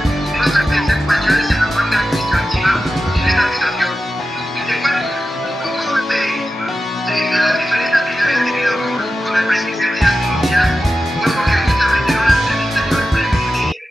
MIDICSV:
0, 0, Header, 1, 7, 480
1, 0, Start_track
1, 0, Tempo, 414938
1, 56, Time_signature, 4, 2, 24, 8
1, 15872, End_track
2, 0, Start_track
2, 0, Title_t, "Lead electric guitar"
2, 0, Program_c, 0, 29
2, 11584, Note_on_c, 0, 80, 89
2, 12028, Note_off_c, 0, 80, 0
2, 12049, Note_on_c, 0, 78, 82
2, 12500, Note_off_c, 0, 78, 0
2, 12514, Note_on_c, 0, 80, 90
2, 12971, Note_off_c, 0, 80, 0
2, 13015, Note_on_c, 0, 80, 84
2, 13351, Note_off_c, 0, 80, 0
2, 13394, Note_on_c, 0, 79, 87
2, 13498, Note_off_c, 0, 79, 0
2, 13501, Note_on_c, 0, 83, 95
2, 13945, Note_off_c, 0, 83, 0
2, 13977, Note_on_c, 0, 81, 89
2, 14200, Note_off_c, 0, 81, 0
2, 14223, Note_on_c, 0, 83, 88
2, 14442, Note_off_c, 0, 83, 0
2, 14467, Note_on_c, 0, 85, 99
2, 14907, Note_off_c, 0, 85, 0
2, 14952, Note_on_c, 0, 85, 94
2, 15278, Note_off_c, 0, 85, 0
2, 15305, Note_on_c, 0, 83, 87
2, 15411, Note_off_c, 0, 83, 0
2, 15428, Note_on_c, 0, 83, 103
2, 15867, Note_off_c, 0, 83, 0
2, 15872, End_track
3, 0, Start_track
3, 0, Title_t, "Lead electric guitar"
3, 0, Program_c, 1, 29
3, 82, Note_on_c, 1, 74, 102
3, 1002, Note_off_c, 1, 74, 0
3, 1276, Note_on_c, 1, 81, 111
3, 1500, Note_off_c, 1, 81, 0
3, 1521, Note_on_c, 1, 79, 93
3, 1743, Note_off_c, 1, 79, 0
3, 1763, Note_on_c, 1, 76, 101
3, 2217, Note_off_c, 1, 76, 0
3, 2258, Note_on_c, 1, 71, 100
3, 2705, Note_off_c, 1, 71, 0
3, 2717, Note_on_c, 1, 69, 104
3, 2941, Note_off_c, 1, 69, 0
3, 2962, Note_on_c, 1, 66, 107
3, 3882, Note_off_c, 1, 66, 0
3, 3894, Note_on_c, 1, 71, 95
3, 4139, Note_off_c, 1, 71, 0
3, 4144, Note_on_c, 1, 68, 94
3, 4379, Note_on_c, 1, 66, 88
3, 4389, Note_off_c, 1, 68, 0
3, 4856, Note_on_c, 1, 68, 96
3, 4874, Note_off_c, 1, 66, 0
3, 5086, Note_off_c, 1, 68, 0
3, 5100, Note_on_c, 1, 68, 98
3, 5319, Note_off_c, 1, 68, 0
3, 5333, Note_on_c, 1, 68, 99
3, 5706, Note_on_c, 1, 66, 88
3, 5707, Note_off_c, 1, 68, 0
3, 5801, Note_off_c, 1, 66, 0
3, 5806, Note_on_c, 1, 64, 101
3, 6297, Note_off_c, 1, 64, 0
3, 6310, Note_on_c, 1, 64, 91
3, 6530, Note_off_c, 1, 64, 0
3, 6544, Note_on_c, 1, 64, 94
3, 6779, Note_on_c, 1, 61, 91
3, 6789, Note_off_c, 1, 64, 0
3, 7453, Note_off_c, 1, 61, 0
3, 7733, Note_on_c, 1, 66, 106
3, 8206, Note_off_c, 1, 66, 0
3, 8210, Note_on_c, 1, 63, 95
3, 8683, Note_off_c, 1, 63, 0
3, 8687, Note_on_c, 1, 64, 95
3, 9140, Note_off_c, 1, 64, 0
3, 9197, Note_on_c, 1, 64, 97
3, 9539, Note_on_c, 1, 61, 89
3, 9559, Note_off_c, 1, 64, 0
3, 9663, Note_off_c, 1, 61, 0
3, 9663, Note_on_c, 1, 59, 94
3, 10123, Note_off_c, 1, 59, 0
3, 10137, Note_on_c, 1, 59, 98
3, 10385, Note_off_c, 1, 59, 0
3, 10391, Note_on_c, 1, 57, 93
3, 11299, Note_off_c, 1, 57, 0
3, 11581, Note_on_c, 1, 68, 104
3, 12061, Note_off_c, 1, 68, 0
3, 12065, Note_on_c, 1, 66, 103
3, 12535, Note_off_c, 1, 66, 0
3, 12540, Note_on_c, 1, 68, 98
3, 13009, Note_off_c, 1, 68, 0
3, 13023, Note_on_c, 1, 68, 96
3, 13369, Note_off_c, 1, 68, 0
3, 13374, Note_on_c, 1, 67, 96
3, 13487, Note_off_c, 1, 67, 0
3, 13507, Note_on_c, 1, 71, 115
3, 13986, Note_on_c, 1, 69, 106
3, 13996, Note_off_c, 1, 71, 0
3, 14219, Note_on_c, 1, 71, 104
3, 14228, Note_off_c, 1, 69, 0
3, 14451, Note_off_c, 1, 71, 0
3, 14456, Note_on_c, 1, 73, 112
3, 14930, Note_off_c, 1, 73, 0
3, 14943, Note_on_c, 1, 73, 117
3, 15296, Note_off_c, 1, 73, 0
3, 15300, Note_on_c, 1, 71, 104
3, 15405, Note_off_c, 1, 71, 0
3, 15419, Note_on_c, 1, 71, 110
3, 15872, Note_off_c, 1, 71, 0
3, 15872, End_track
4, 0, Start_track
4, 0, Title_t, "Distorted electric guitar"
4, 0, Program_c, 2, 30
4, 12062, Note_on_c, 2, 66, 80
4, 12292, Note_on_c, 2, 63, 72
4, 12535, Note_off_c, 2, 63, 0
4, 12540, Note_off_c, 2, 66, 0
4, 12771, Note_on_c, 2, 59, 70
4, 13016, Note_on_c, 2, 56, 75
4, 13257, Note_on_c, 2, 52, 76
4, 13494, Note_off_c, 2, 59, 0
4, 13496, Note_off_c, 2, 56, 0
4, 13497, Note_off_c, 2, 52, 0
4, 13968, Note_on_c, 2, 64, 85
4, 14212, Note_off_c, 2, 64, 0
4, 14442, Note_on_c, 2, 57, 78
4, 14679, Note_on_c, 2, 61, 71
4, 14903, Note_off_c, 2, 57, 0
4, 14917, Note_on_c, 2, 57, 80
4, 15162, Note_on_c, 2, 52, 83
4, 15405, Note_off_c, 2, 57, 0
4, 15406, Note_off_c, 2, 61, 0
4, 15408, Note_off_c, 2, 52, 0
4, 15872, End_track
5, 0, Start_track
5, 0, Title_t, "Distorted electric guitar"
5, 0, Program_c, 3, 30
5, 53, Note_on_c, 3, 43, 80
5, 61, Note_on_c, 3, 50, 96
5, 271, Note_off_c, 3, 43, 0
5, 274, Note_off_c, 3, 50, 0
5, 287, Note_on_c, 3, 43, 81
5, 290, Note_on_c, 3, 50, 91
5, 508, Note_off_c, 3, 43, 0
5, 509, Note_off_c, 3, 50, 0
5, 530, Note_on_c, 3, 43, 88
5, 540, Note_on_c, 3, 52, 81
5, 749, Note_off_c, 3, 43, 0
5, 754, Note_off_c, 3, 52, 0
5, 772, Note_on_c, 3, 43, 75
5, 775, Note_on_c, 3, 50, 88
5, 990, Note_off_c, 3, 43, 0
5, 992, Note_off_c, 3, 50, 0
5, 1011, Note_on_c, 3, 43, 81
5, 1018, Note_on_c, 3, 52, 93
5, 1230, Note_off_c, 3, 43, 0
5, 1233, Note_off_c, 3, 52, 0
5, 1251, Note_on_c, 3, 43, 75
5, 1258, Note_on_c, 3, 52, 85
5, 1470, Note_off_c, 3, 43, 0
5, 1474, Note_off_c, 3, 52, 0
5, 1490, Note_on_c, 3, 43, 86
5, 1491, Note_on_c, 3, 50, 96
5, 1710, Note_off_c, 3, 43, 0
5, 1710, Note_off_c, 3, 50, 0
5, 1742, Note_on_c, 3, 45, 79
5, 1745, Note_on_c, 3, 52, 83
5, 1956, Note_off_c, 3, 45, 0
5, 1958, Note_off_c, 3, 52, 0
5, 1977, Note_on_c, 3, 45, 84
5, 1982, Note_on_c, 3, 52, 91
5, 2194, Note_off_c, 3, 45, 0
5, 2196, Note_off_c, 3, 52, 0
5, 2225, Note_on_c, 3, 45, 77
5, 2233, Note_on_c, 3, 52, 87
5, 2438, Note_off_c, 3, 45, 0
5, 2442, Note_off_c, 3, 52, 0
5, 2460, Note_on_c, 3, 45, 76
5, 2467, Note_on_c, 3, 54, 94
5, 2675, Note_off_c, 3, 45, 0
5, 2679, Note_off_c, 3, 54, 0
5, 2710, Note_on_c, 3, 45, 72
5, 2713, Note_on_c, 3, 52, 89
5, 2921, Note_off_c, 3, 45, 0
5, 2922, Note_off_c, 3, 52, 0
5, 2944, Note_on_c, 3, 47, 86
5, 2948, Note_on_c, 3, 54, 91
5, 3158, Note_off_c, 3, 47, 0
5, 3160, Note_off_c, 3, 54, 0
5, 3179, Note_on_c, 3, 47, 79
5, 3186, Note_on_c, 3, 56, 90
5, 3395, Note_off_c, 3, 47, 0
5, 3399, Note_off_c, 3, 56, 0
5, 3413, Note_on_c, 3, 47, 93
5, 3419, Note_on_c, 3, 54, 100
5, 3632, Note_off_c, 3, 47, 0
5, 3636, Note_off_c, 3, 54, 0
5, 3655, Note_on_c, 3, 47, 71
5, 3658, Note_on_c, 3, 54, 75
5, 3863, Note_off_c, 3, 47, 0
5, 3875, Note_off_c, 3, 54, 0
5, 3877, Note_on_c, 3, 47, 92
5, 3892, Note_on_c, 3, 54, 91
5, 3903, Note_on_c, 3, 59, 90
5, 3915, Note_on_c, 3, 63, 108
5, 3921, Note_on_c, 3, 66, 106
5, 4834, Note_off_c, 3, 47, 0
5, 4837, Note_on_c, 3, 40, 86
5, 4842, Note_off_c, 3, 54, 0
5, 4847, Note_off_c, 3, 59, 0
5, 4849, Note_on_c, 3, 47, 99
5, 4853, Note_off_c, 3, 63, 0
5, 4856, Note_off_c, 3, 66, 0
5, 4857, Note_on_c, 3, 52, 87
5, 4864, Note_on_c, 3, 56, 99
5, 4872, Note_on_c, 3, 59, 104
5, 4883, Note_on_c, 3, 64, 99
5, 5794, Note_off_c, 3, 40, 0
5, 5797, Note_off_c, 3, 47, 0
5, 5801, Note_on_c, 3, 48, 94
5, 5804, Note_off_c, 3, 52, 0
5, 5808, Note_off_c, 3, 56, 0
5, 5811, Note_off_c, 3, 59, 0
5, 5816, Note_on_c, 3, 52, 88
5, 5817, Note_off_c, 3, 64, 0
5, 5827, Note_on_c, 3, 55, 97
5, 5838, Note_on_c, 3, 60, 98
5, 5848, Note_on_c, 3, 64, 107
5, 6516, Note_off_c, 3, 48, 0
5, 6523, Note_off_c, 3, 52, 0
5, 6529, Note_off_c, 3, 55, 0
5, 6532, Note_on_c, 3, 45, 95
5, 6535, Note_off_c, 3, 60, 0
5, 6539, Note_off_c, 3, 64, 0
5, 6550, Note_on_c, 3, 52, 104
5, 6559, Note_on_c, 3, 57, 102
5, 6566, Note_on_c, 3, 61, 112
5, 6578, Note_on_c, 3, 64, 108
5, 7715, Note_off_c, 3, 45, 0
5, 7719, Note_on_c, 3, 47, 101
5, 7731, Note_off_c, 3, 52, 0
5, 7735, Note_off_c, 3, 57, 0
5, 7736, Note_on_c, 3, 54, 97
5, 7739, Note_off_c, 3, 61, 0
5, 7745, Note_off_c, 3, 64, 0
5, 7747, Note_on_c, 3, 59, 95
5, 7757, Note_on_c, 3, 63, 98
5, 7767, Note_on_c, 3, 66, 102
5, 8675, Note_off_c, 3, 47, 0
5, 8684, Note_off_c, 3, 54, 0
5, 8689, Note_off_c, 3, 59, 0
5, 8690, Note_on_c, 3, 40, 93
5, 8694, Note_off_c, 3, 63, 0
5, 8699, Note_off_c, 3, 66, 0
5, 8705, Note_on_c, 3, 47, 96
5, 8713, Note_on_c, 3, 52, 98
5, 8721, Note_on_c, 3, 56, 90
5, 8732, Note_on_c, 3, 59, 105
5, 8738, Note_on_c, 3, 64, 113
5, 9641, Note_off_c, 3, 40, 0
5, 9642, Note_off_c, 3, 47, 0
5, 9646, Note_off_c, 3, 52, 0
5, 9647, Note_on_c, 3, 48, 100
5, 9656, Note_off_c, 3, 56, 0
5, 9660, Note_on_c, 3, 52, 106
5, 9661, Note_off_c, 3, 59, 0
5, 9665, Note_off_c, 3, 64, 0
5, 9672, Note_on_c, 3, 55, 95
5, 9681, Note_on_c, 3, 60, 102
5, 9692, Note_on_c, 3, 64, 112
5, 10359, Note_off_c, 3, 48, 0
5, 10365, Note_off_c, 3, 52, 0
5, 10367, Note_on_c, 3, 45, 106
5, 10372, Note_off_c, 3, 55, 0
5, 10376, Note_off_c, 3, 60, 0
5, 10381, Note_off_c, 3, 64, 0
5, 10383, Note_on_c, 3, 52, 104
5, 10397, Note_on_c, 3, 57, 102
5, 10401, Note_on_c, 3, 61, 113
5, 10414, Note_on_c, 3, 64, 102
5, 11559, Note_off_c, 3, 45, 0
5, 11566, Note_off_c, 3, 52, 0
5, 11567, Note_on_c, 3, 47, 94
5, 11573, Note_off_c, 3, 57, 0
5, 11575, Note_off_c, 3, 61, 0
5, 11582, Note_off_c, 3, 64, 0
5, 11586, Note_on_c, 3, 54, 96
5, 11595, Note_on_c, 3, 59, 104
5, 11604, Note_on_c, 3, 63, 105
5, 11613, Note_on_c, 3, 66, 105
5, 12518, Note_off_c, 3, 47, 0
5, 12528, Note_off_c, 3, 54, 0
5, 12528, Note_on_c, 3, 40, 98
5, 12532, Note_off_c, 3, 59, 0
5, 12537, Note_off_c, 3, 63, 0
5, 12541, Note_off_c, 3, 66, 0
5, 12541, Note_on_c, 3, 47, 88
5, 12550, Note_on_c, 3, 52, 93
5, 12558, Note_on_c, 3, 56, 91
5, 12568, Note_on_c, 3, 59, 94
5, 12573, Note_on_c, 3, 64, 105
5, 13472, Note_off_c, 3, 47, 0
5, 13477, Note_off_c, 3, 52, 0
5, 13477, Note_on_c, 3, 48, 88
5, 13478, Note_off_c, 3, 40, 0
5, 13491, Note_on_c, 3, 52, 100
5, 13493, Note_off_c, 3, 56, 0
5, 13498, Note_off_c, 3, 59, 0
5, 13500, Note_off_c, 3, 64, 0
5, 13503, Note_on_c, 3, 55, 96
5, 13513, Note_on_c, 3, 60, 102
5, 13529, Note_on_c, 3, 64, 110
5, 14192, Note_off_c, 3, 48, 0
5, 14196, Note_on_c, 3, 45, 105
5, 14199, Note_off_c, 3, 52, 0
5, 14204, Note_off_c, 3, 55, 0
5, 14209, Note_off_c, 3, 60, 0
5, 14211, Note_on_c, 3, 52, 100
5, 14218, Note_off_c, 3, 64, 0
5, 14221, Note_on_c, 3, 57, 102
5, 14230, Note_on_c, 3, 61, 108
5, 14244, Note_on_c, 3, 64, 120
5, 15389, Note_off_c, 3, 45, 0
5, 15396, Note_on_c, 3, 47, 105
5, 15397, Note_off_c, 3, 52, 0
5, 15402, Note_off_c, 3, 57, 0
5, 15406, Note_off_c, 3, 61, 0
5, 15408, Note_on_c, 3, 54, 106
5, 15413, Note_off_c, 3, 64, 0
5, 15423, Note_on_c, 3, 59, 96
5, 15433, Note_on_c, 3, 63, 101
5, 15440, Note_on_c, 3, 66, 107
5, 15872, Note_off_c, 3, 47, 0
5, 15872, Note_off_c, 3, 54, 0
5, 15872, Note_off_c, 3, 59, 0
5, 15872, Note_off_c, 3, 63, 0
5, 15872, Note_off_c, 3, 66, 0
5, 15872, End_track
6, 0, Start_track
6, 0, Title_t, "Fingered electric bass"
6, 0, Program_c, 4, 33
6, 52, Note_on_c, 4, 31, 96
6, 386, Note_off_c, 4, 31, 0
6, 408, Note_on_c, 4, 31, 86
6, 744, Note_off_c, 4, 31, 0
6, 777, Note_on_c, 4, 38, 84
6, 887, Note_off_c, 4, 38, 0
6, 1016, Note_on_c, 4, 38, 95
6, 1238, Note_off_c, 4, 38, 0
6, 1361, Note_on_c, 4, 31, 98
6, 1590, Note_off_c, 4, 31, 0
6, 1734, Note_on_c, 4, 33, 89
6, 1952, Note_off_c, 4, 33, 0
6, 1959, Note_on_c, 4, 33, 98
6, 2300, Note_off_c, 4, 33, 0
6, 2324, Note_on_c, 4, 33, 84
6, 2663, Note_off_c, 4, 33, 0
6, 2703, Note_on_c, 4, 34, 87
6, 2812, Note_off_c, 4, 34, 0
6, 2943, Note_on_c, 4, 35, 95
6, 3162, Note_off_c, 4, 35, 0
6, 3291, Note_on_c, 4, 35, 91
6, 3516, Note_off_c, 4, 35, 0
6, 3658, Note_on_c, 4, 42, 90
6, 3880, Note_off_c, 4, 42, 0
6, 11590, Note_on_c, 4, 35, 108
6, 11917, Note_off_c, 4, 35, 0
6, 11942, Note_on_c, 4, 39, 83
6, 12272, Note_off_c, 4, 39, 0
6, 12310, Note_on_c, 4, 39, 87
6, 12526, Note_off_c, 4, 39, 0
6, 12543, Note_on_c, 4, 40, 99
6, 12762, Note_off_c, 4, 40, 0
6, 12904, Note_on_c, 4, 52, 97
6, 13233, Note_off_c, 4, 52, 0
6, 13262, Note_on_c, 4, 40, 93
6, 13371, Note_off_c, 4, 40, 0
6, 13507, Note_on_c, 4, 36, 104
6, 13834, Note_off_c, 4, 36, 0
6, 13853, Note_on_c, 4, 35, 98
6, 14186, Note_off_c, 4, 35, 0
6, 14222, Note_on_c, 4, 33, 98
6, 14440, Note_off_c, 4, 33, 0
6, 14454, Note_on_c, 4, 33, 102
6, 14786, Note_off_c, 4, 33, 0
6, 14808, Note_on_c, 4, 30, 90
6, 15032, Note_off_c, 4, 30, 0
6, 15178, Note_on_c, 4, 45, 91
6, 15287, Note_off_c, 4, 45, 0
6, 15419, Note_on_c, 4, 35, 112
6, 15748, Note_off_c, 4, 35, 0
6, 15773, Note_on_c, 4, 39, 88
6, 15872, Note_off_c, 4, 39, 0
6, 15872, End_track
7, 0, Start_track
7, 0, Title_t, "Drums"
7, 57, Note_on_c, 9, 36, 114
7, 58, Note_on_c, 9, 42, 95
7, 173, Note_off_c, 9, 36, 0
7, 174, Note_off_c, 9, 42, 0
7, 303, Note_on_c, 9, 42, 67
7, 419, Note_off_c, 9, 42, 0
7, 537, Note_on_c, 9, 42, 91
7, 537, Note_on_c, 9, 54, 106
7, 538, Note_on_c, 9, 38, 114
7, 652, Note_off_c, 9, 42, 0
7, 652, Note_off_c, 9, 54, 0
7, 653, Note_off_c, 9, 38, 0
7, 777, Note_on_c, 9, 36, 86
7, 778, Note_on_c, 9, 42, 71
7, 893, Note_off_c, 9, 36, 0
7, 894, Note_off_c, 9, 42, 0
7, 1018, Note_on_c, 9, 36, 87
7, 1020, Note_on_c, 9, 42, 89
7, 1134, Note_off_c, 9, 36, 0
7, 1136, Note_off_c, 9, 42, 0
7, 1146, Note_on_c, 9, 38, 31
7, 1259, Note_on_c, 9, 42, 67
7, 1261, Note_off_c, 9, 38, 0
7, 1375, Note_off_c, 9, 42, 0
7, 1501, Note_on_c, 9, 42, 87
7, 1501, Note_on_c, 9, 54, 104
7, 1502, Note_on_c, 9, 38, 107
7, 1617, Note_off_c, 9, 42, 0
7, 1617, Note_off_c, 9, 54, 0
7, 1618, Note_off_c, 9, 38, 0
7, 1736, Note_on_c, 9, 42, 69
7, 1737, Note_on_c, 9, 36, 109
7, 1852, Note_off_c, 9, 36, 0
7, 1852, Note_off_c, 9, 42, 0
7, 1979, Note_on_c, 9, 42, 94
7, 2095, Note_off_c, 9, 42, 0
7, 2218, Note_on_c, 9, 42, 66
7, 2334, Note_off_c, 9, 42, 0
7, 2458, Note_on_c, 9, 42, 90
7, 2458, Note_on_c, 9, 54, 112
7, 2459, Note_on_c, 9, 38, 107
7, 2574, Note_off_c, 9, 42, 0
7, 2574, Note_off_c, 9, 54, 0
7, 2575, Note_off_c, 9, 38, 0
7, 2699, Note_on_c, 9, 36, 87
7, 2702, Note_on_c, 9, 42, 73
7, 2814, Note_off_c, 9, 36, 0
7, 2817, Note_off_c, 9, 42, 0
7, 2938, Note_on_c, 9, 36, 88
7, 2941, Note_on_c, 9, 48, 60
7, 3054, Note_off_c, 9, 36, 0
7, 3057, Note_off_c, 9, 48, 0
7, 3065, Note_on_c, 9, 48, 55
7, 3180, Note_off_c, 9, 48, 0
7, 3184, Note_on_c, 9, 47, 74
7, 3300, Note_off_c, 9, 47, 0
7, 3302, Note_on_c, 9, 38, 66
7, 3417, Note_off_c, 9, 38, 0
7, 3419, Note_on_c, 9, 38, 83
7, 3535, Note_off_c, 9, 38, 0
7, 3542, Note_on_c, 9, 45, 75
7, 3657, Note_off_c, 9, 45, 0
7, 3658, Note_on_c, 9, 36, 98
7, 3773, Note_off_c, 9, 36, 0
7, 3775, Note_on_c, 9, 43, 88
7, 3891, Note_off_c, 9, 43, 0
7, 11589, Note_on_c, 9, 36, 115
7, 11592, Note_on_c, 9, 49, 111
7, 11704, Note_off_c, 9, 36, 0
7, 11708, Note_off_c, 9, 49, 0
7, 11829, Note_on_c, 9, 42, 86
7, 11945, Note_off_c, 9, 42, 0
7, 12066, Note_on_c, 9, 54, 98
7, 12069, Note_off_c, 9, 54, 0
7, 12069, Note_on_c, 9, 42, 117
7, 12069, Note_on_c, 9, 54, 117
7, 12070, Note_on_c, 9, 38, 120
7, 12185, Note_off_c, 9, 42, 0
7, 12185, Note_off_c, 9, 54, 0
7, 12186, Note_off_c, 9, 38, 0
7, 12308, Note_on_c, 9, 36, 84
7, 12309, Note_on_c, 9, 42, 87
7, 12423, Note_off_c, 9, 36, 0
7, 12425, Note_off_c, 9, 42, 0
7, 12548, Note_on_c, 9, 36, 95
7, 12550, Note_on_c, 9, 42, 114
7, 12664, Note_off_c, 9, 36, 0
7, 12666, Note_off_c, 9, 42, 0
7, 12790, Note_on_c, 9, 42, 80
7, 12906, Note_off_c, 9, 42, 0
7, 13024, Note_on_c, 9, 54, 100
7, 13031, Note_off_c, 9, 54, 0
7, 13031, Note_on_c, 9, 42, 112
7, 13031, Note_on_c, 9, 54, 124
7, 13033, Note_on_c, 9, 38, 116
7, 13147, Note_off_c, 9, 42, 0
7, 13147, Note_off_c, 9, 54, 0
7, 13148, Note_off_c, 9, 38, 0
7, 13268, Note_on_c, 9, 36, 97
7, 13275, Note_on_c, 9, 42, 82
7, 13384, Note_off_c, 9, 36, 0
7, 13390, Note_off_c, 9, 42, 0
7, 13507, Note_on_c, 9, 36, 117
7, 13512, Note_on_c, 9, 42, 105
7, 13622, Note_off_c, 9, 36, 0
7, 13628, Note_off_c, 9, 42, 0
7, 13747, Note_on_c, 9, 42, 75
7, 13863, Note_off_c, 9, 42, 0
7, 13969, Note_on_c, 9, 54, 100
7, 13983, Note_off_c, 9, 54, 0
7, 13983, Note_on_c, 9, 42, 111
7, 13983, Note_on_c, 9, 54, 120
7, 13984, Note_on_c, 9, 38, 111
7, 14099, Note_off_c, 9, 42, 0
7, 14099, Note_off_c, 9, 54, 0
7, 14100, Note_off_c, 9, 38, 0
7, 14222, Note_on_c, 9, 36, 112
7, 14223, Note_on_c, 9, 57, 113
7, 14337, Note_off_c, 9, 36, 0
7, 14338, Note_off_c, 9, 57, 0
7, 14702, Note_on_c, 9, 42, 81
7, 14818, Note_off_c, 9, 42, 0
7, 14931, Note_on_c, 9, 54, 108
7, 14939, Note_off_c, 9, 54, 0
7, 14939, Note_on_c, 9, 42, 110
7, 14939, Note_on_c, 9, 54, 119
7, 14940, Note_on_c, 9, 38, 116
7, 15054, Note_off_c, 9, 42, 0
7, 15054, Note_off_c, 9, 54, 0
7, 15056, Note_off_c, 9, 38, 0
7, 15177, Note_on_c, 9, 36, 95
7, 15177, Note_on_c, 9, 42, 87
7, 15293, Note_off_c, 9, 36, 0
7, 15293, Note_off_c, 9, 42, 0
7, 15416, Note_on_c, 9, 49, 106
7, 15417, Note_on_c, 9, 36, 115
7, 15531, Note_off_c, 9, 49, 0
7, 15533, Note_off_c, 9, 36, 0
7, 15661, Note_on_c, 9, 42, 86
7, 15777, Note_off_c, 9, 42, 0
7, 15872, End_track
0, 0, End_of_file